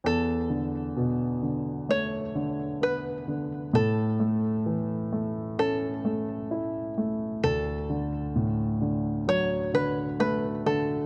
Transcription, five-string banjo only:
\new Staff \with { instrumentName = "Five-string banjo" } { \time 4/4 \key e \mixolydian \tempo 4 = 65 a'2 cis''4 b'4 | a'2 a'4. r8 | a'2 cis''8 b'8 b'8 a'8 | }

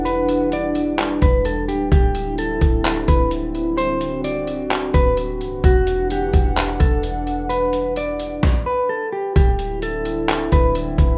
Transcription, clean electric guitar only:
\new Staff \with { instrumentName = "Clean electric guitar" } { \time 4/4 \key d \mixolydian \tempo 4 = 129 b'4 d''4. b'8 a'8 g'8 | g'4 a'4. b'8 r4 | c''4 d''4. b'8 r4 | fis'4 g'4. a'8 r4 |
b'4 d''4. b'8 a'8 g'8 | g'4 a'4. b'8 r4 | }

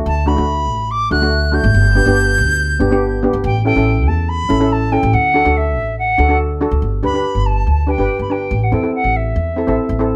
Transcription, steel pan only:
\new Staff \with { instrumentName = "Steel pan" } { \time 4/4 \key g \major \tempo 4 = 142 r8 <a d' fis'>16 <a d' fis'>4 r8. <a d' fis'>16 <a d' fis'>8 r16 <a d' fis'>8 | r8 <b d' g'>16 <b d' g'>4 r8. <b d' g'>16 <b d' g'>8 r16 <b d' g'>8 | r8 <cis' e' a'>16 <cis' e' a'>4 r8. <cis' e' a'>16 <cis' e' a'>8 r16 <cis' e' a'>8 | r8 <d' fis' a'>16 <d' fis' a'>4 r8. <d' fis' a'>16 <d' fis' a'>8 r16 <d' fis' a'>8 |
r8 <d' g' b'>16 <d' g' b'>4 r8. <d' g' b'>16 <d' g' b'>8 r16 <d' g' b'>8 | r8 <c' e' a'>16 <c' e' a'>4 r8. <c' e' a'>16 <c' e' a'>8 r16 <c' e' a'>8 | }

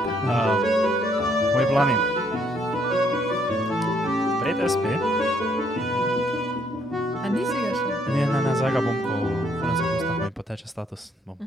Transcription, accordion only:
\new Staff \with { instrumentName = "Accordion" } { \time 6/8 \key b \minor \tempo 4. = 105 g'8 a'8 b'8 cis''8 b'8 d''8 | d''4 cis''8 b'4 a'8 | fis'8 a'8 b'8 cis''8 b'8 d''8 | cis''8 a'4 g'4 b'8 |
g'8 a'8 b'8 cis''8 b'8 a'8 | b'2 r4 | fis'8 a'8 b'8 cis''8 b'8 d''8 | cis''8 a'4 g'4 b'8 |
g'8 a'8 b'8 cis''8 b'8 d''8 | }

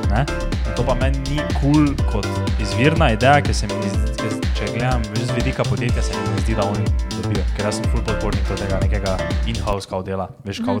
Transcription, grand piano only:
\new Staff \with { instrumentName = "Grand piano" } { \time 4/4 \key d \dorian \tempo 4 = 123 <f d' e' c''>16 r16 <f d' e' c''>16 r8 <f d' e' c''>4. <f d' e' d''>8 r8. | <g d' f' b'>16 r16 <g d' f' b'>8. <g d' f' b'>2~ <g d' f' b'>16 <g d' f' b'>8 | <a d' e' c''>16 r16 <a d' e' c''>16 r8 <a d' e' c''>4. <a d' e' d''>8 r8. | <g c' e' a'>16 r16 <g c' e' a'>8. <g c' e' a'>2~ <g c' e' a'>16 <g c' e' a'>8 |
<f d' e' c''>16 r16 <f d' e' c''>16 r8 <f d' e' c''>4. <f d' e' d''>8 r8. | }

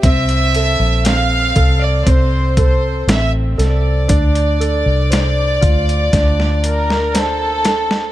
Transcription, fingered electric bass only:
\new Staff \with { instrumentName = "Fingered electric bass" } { \clef bass \time 4/4 \key d \minor \tempo 4 = 59 c,8. bes,,8. c,8 c,4 a,,8 c,8 | d,8. c,8. d,8 d,2 | }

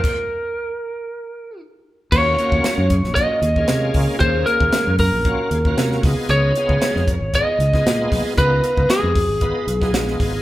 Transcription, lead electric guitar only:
\new Staff \with { instrumentName = "Lead electric guitar" } { \time 4/4 \key bes \major \tempo 4 = 115 bes'2. r4 | \key ees \minor des''2 ees''2 | c''8 bes'4 bes'2 r8 | des''2 ees''2 |
ces''4 aes'2 r4 | }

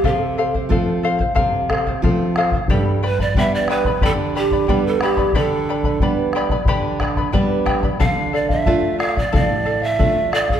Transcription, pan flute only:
\new Staff \with { instrumentName = "Pan flute" } { \time 4/4 \key g \mixolydian \tempo 4 = 90 a'4 r2. | a'8 b'16 d''16 e''16 d''16 b'8 a'8 g'8. a'16 g'8 | a'4 r2. | f''8 d''16 e''8. f''16 d''16 d''8. e''8. d''16 a'16 | }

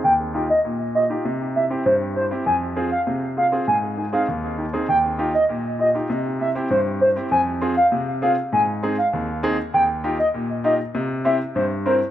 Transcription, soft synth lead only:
\new Staff \with { instrumentName = "Soft synth lead" } { \time 4/4 \key f \minor \tempo 4 = 99 g''16 r8 ees''16 r8 ees''16 r8. e''16 r16 c''16 r16 c''16 r16 | aes''16 r8 f''16 r8 f''16 r16 aes''16 r8 f''16 r4 | g''16 r8 ees''16 r8 ees''16 r8. e''16 r16 c''16 r16 c''16 r16 | aes''16 r8 f''16 r8 f''16 r16 aes''16 r8 f''16 r4 |
g''16 r8 ees''16 r8 ees''16 r8. e''16 r16 c''16 r16 c''16 r16 | }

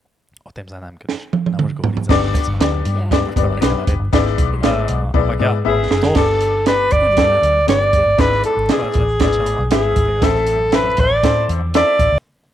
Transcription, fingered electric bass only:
\new Staff \with { instrumentName = "Fingered electric bass" } { \clef bass \time 4/4 \key g \major \tempo 4 = 118 r1 | g,,8 r16 g,,16 d,8 g,4 g,,8 b,,16 r16 fis,,16 g,,16 | gis,,8 b,,8 gis,,8 b,,8 b,,8 gis,8 gis,,8 fis,,8 | g,,4. g,,8 g,8 d,8 g,,8. g,,16 |
gis,,8 r16 gis,,16 r8 a,,8 gis,,8. b,,16 gis,,8 gis,,8 | a,,4. a,,8 a,8 e,8. r16 a,,16 cis,16 | }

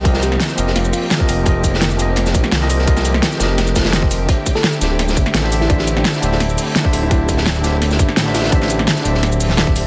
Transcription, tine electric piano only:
\new Staff \with { instrumentName = "Tine electric piano" } { \time 4/4 \key d \minor \tempo 4 = 170 <f c' g' bes' ees''>4. <f c' g' bes' ees''>4.~ <f c' g' bes' ees''>16 <f c' g' bes' ees''>16 <f c' g' bes' ees''>8 | <f c' g' bes' ees''>4. <f c' g' bes' ees''>4.~ <f c' g' bes' ees''>16 <f c' g' bes' ees''>16 <f c' g' bes' ees''>8 | <f c' g' bes' ees''>4. <f c' g' bes' ees''>4. <f c' g' bes' ees''>4 | <d d' g' c'' e''>4. <d d' g' c'' e''>4.~ <d d' g' c'' e''>16 <d d' g' c'' e''>16 <d d' g' c'' e''>8 |
<d d' g' c'' e''>4. <d d' g' c'' e''>4.~ <d d' g' c'' e''>16 <d d' g' c'' e''>16 <d d' g' c'' e''>8 | <d d' g' c'' e''>4. <d d' g' c'' e''>4.~ <d d' g' c'' e''>16 <d d' g' c'' e''>16 <d d' g' c'' e''>8 | <d d' g' c'' e''>4. <d d' g' c'' e''>4. <d d' g' c'' e''>4 | }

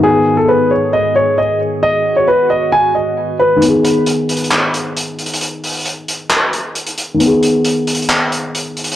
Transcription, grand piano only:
\new Staff \with { instrumentName = "Grand piano" } { \time 4/4 \key gis \minor \tempo 4 = 134 gis'8. a'16 b'8 cis''8 dis''8 cis''8 dis''8 r8 | dis''8. cis''16 b'8 dis''8 gis''8 dis''4 b'8 | r1 | r1 |
r1 | }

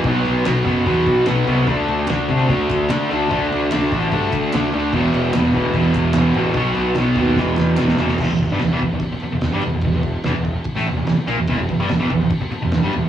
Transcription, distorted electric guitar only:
\new Staff \with { instrumentName = "Distorted electric guitar" } { \clef bass \time 4/4 \key e \minor \tempo 4 = 147 <b, fis b>4 <b, fis b>8 <b, fis b>8 <b, fis b>4 <b, fis b>8 <b, fis b>8 | <d a d'>4 <d a d'>8 <d a d'>8 <d a d'>4 <d a d'>8 <d a d'>8 | <d a d'>4 <d a d'>8 <d a d'>8 <d a d'>4 <d a d'>8 <d a d'>8 | <e, b, e>4 <e, b, e>8 <e, b, e>8 <e, b, e>4 <e, b, e>8 <e, b, e>8 |
<b, fis b>4 <b, fis b>8 <b, fis b>8 <e, b, e>4 <e, b, e>8 <e, b, e>8 | <e, e>16 e,16 e,16 <g, g>16 e,16 <e, e>16 e,16 e,16 r8. e,16 e,16 <g, g>16 e,16 e,16 | e,16 e,8 r16 <e, e>16 e,8 r8 <a, a>16 e,16 e,16 e,16 r16 <ais, ais>16 e,16 | <e, e>16 e,16 e,16 <g, g>16 e,16 <e, e>16 e,16 e,16 r8. e,16 e,16 <g, g>16 e,16 e,16 | }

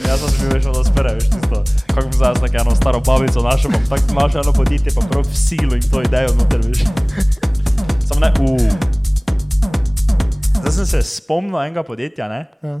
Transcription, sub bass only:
\new Staff \with { instrumentName = "Sub bass" } { \clef bass \time 4/4 \tempo 4 = 130 r16 g,,16 g,,16 r8 g,,16 g,,16 g,,16 r16 g,,16 g,,16 r8 g,,16 g,,16 r16 | r16 g,,16 g,,16 r8 g,,16 g,,16 g,,16 r16 g,,16 g,,16 r8 g,,16 g,,16 r16 | r16 g,,16 g,,16 r8 g,,16 g,,16 g,,16 r16 g,,16 g,,16 r8 g,,16 g,,16 r16 | r16 g,,16 g,,16 r8 g,,16 g,,16 g,,16 r16 g,,16 g,,16 r8 g,,16 g,,16 r16 |
r16 g,,16 g,,16 r8 g,,16 g,,16 g,,16 r16 g,,16 g,,16 r8 g,,16 g,,16 r16 | r16 g,,16 g,,16 r8 g,,16 g,,16 g,,16 r16 g,,16 g,,16 r8 g,,16 g,,16 r16 | }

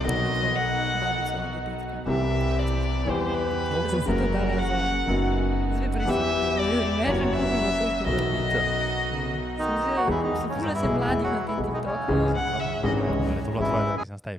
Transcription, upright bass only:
\new Staff \with { instrumentName = "Upright bass" } { \clef bass \time 4/4 \key b \phrygian \tempo 4 = 120 b,,1 | c,2 e,2 | fis,,2 fis,,2 | e,2 fis,,2 |
b,,1 | \key e \major e,8 r4 b,,8 e,8 r8 b,,8 r8 | cis,8 r4 gis,,8 cis,8 r8 gis,,8 r8 | }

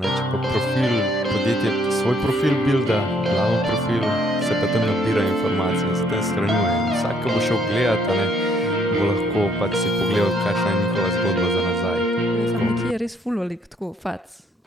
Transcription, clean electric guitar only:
\new Staff \with { instrumentName = "Clean electric guitar" } { \time 4/4 \key c \dorian \tempo 4 = 74 <c, g, c g d'>8 <g, c g d'>16 <c g d'>16 <c, g, c g d'>8 <g, c g d'>16 <c g d'>16 <g, c g d'>16 <c g d'>8 <c g d'>16 <c, g, c g d'>8 <f, c f a c' d'>16 <f a c' d'>16 | <f, c f a c' d'>8 <f a c' d'>16 <f a c' d'>16 <f, c f a c' d'>8 <f a c' d'>16 <f a c' d'>16 <f a c' d'>16 <f a c' d'>8 <f a c' d'>16 <f, c f a c' d'>8 <f a c' d'>16 <f a c' d'>16 | <ees, bes, ees f bes ees'>8 <ees f bes ees'>16 <ees f bes ees'>16 <ees, bes, ees f bes ees'>8 <ees f bes ees'>16 <ees f bes ees'>16 <ees f bes ees'>16 <ees f bes ees'>8 <ees f bes ees'>16 <ees, bes, ees f bes ees'>8 <ees f bes ees'>16 <ees f bes ees'>16 | <bes, f bes f' bes'>8 <f bes f' bes'>16 <bes f' bes'>16 <bes, f bes f' bes'>8 <f bes f' bes'>16 <bes f' bes'>16 <f bes f' bes'>16 <bes f' bes'>8 <bes f' bes'>16 <bes, f bes f' bes'>8 <f bes f' bes'>16 <bes f' bes'>16 | }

